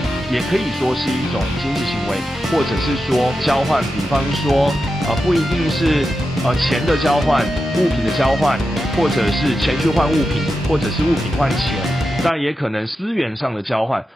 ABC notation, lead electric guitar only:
X:1
M:4/4
L:1/16
Q:1/4=175
K:Fmix
V:1 name="Lead electric guitar"
[Ee]4 [Dd]2 [Dd]8 z2 | z2 [F,F]2 [F,F]4 [Cc]3 [B,B] [A,A]2 [A,A]2- | [A,A]12 z4 | z2 b2 g2 b2 g2 f2 d2 f2 |
d2 c2 c4 z4 c2 d2 | e2 d2 e2 e8- e2- | e2 z4 [eg]2 [eg]2 [cf]2 [cf]2 [Ec]2 | [Gc]2 B8 z6 |
z6 [dg]2 [dg]2 [df]2 [df]2 [Ac]2 |]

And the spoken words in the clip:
也可以说是一种经济行为，或者是说交换，比方说啊，不一定是呃钱的交换，物品的交换。或者是钱去换物品，或者是物品换钱，当然也可能资源上的交换。